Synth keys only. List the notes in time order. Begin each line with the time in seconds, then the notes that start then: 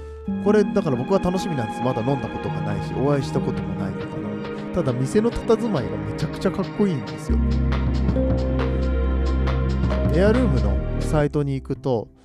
0.27 G3
0.46 A#3
2.47 D#3
3.34 F3 G3
4.22 G#3
7.29 A#3
8.16 C4
9.91 G3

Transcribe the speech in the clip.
これだから僕は楽しみなんです。まだ飲んだことがないし、お会いしたこともない方なので。ただ店の佇まいがめちゃくちゃかっこいいんですよ。うん、エアルームのサイトに行くと、